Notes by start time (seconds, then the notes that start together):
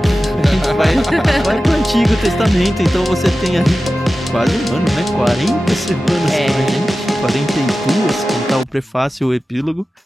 Already playing: F2 C3 G#3 F4 C5
0.04 G#3 G#4, kick, snare
0.24 closed hi-hat
0.44 kick, snare
0.64 G#3 G#4, closed hi-hat
0.84 kick, snare
1.04 closed hi-hat
1.25 G#3 G#4, kick, snare
1.45 closed hi-hat
1.65 G#3 G#4, kick, snare
1.85 closed hi-hat
2.05 kick, snare
2.25 F3 F4, closed hi-hat
2.45 kick, snare
2.65 closed hi-hat
2.86 C4 C5, kick, snare
3.06 closed hi-hat
3.26 C4 C5, kick, snare
3.46 closed hi-hat
3.66 kick, snare
3.86 C4 C5, closed hi-hat
4.06 kick, snare
4.27 closed hi-hat
4.47 A#3 A#4, kick, snare
4.67 closed hi-hat
4.87 G#3 G#4, kick, snare
5.07 closed hi-hat
5.27 kick, snare
5.47 F3 F4, closed hi-hat
5.67 kick, snare
5.88 closed hi-hat
6.08 G#3 F4 G#4, kick, snare, riser
6.28 snare, closed hi-hat
6.48 G#3 G#4, kick, snare
6.68 snare, closed hi-hat
6.88 kick, snare
7.08 G#3 G#4, snare, closed hi-hat
7.29 kick, snare
7.49 snare, closed hi-hat
7.69 G#3 G#4, kick, snare
7.89 snare, closed hi-hat
8.09 G#3 G#4, kick, snare
8.29 snare, closed hi-hat
8.49 kick, snare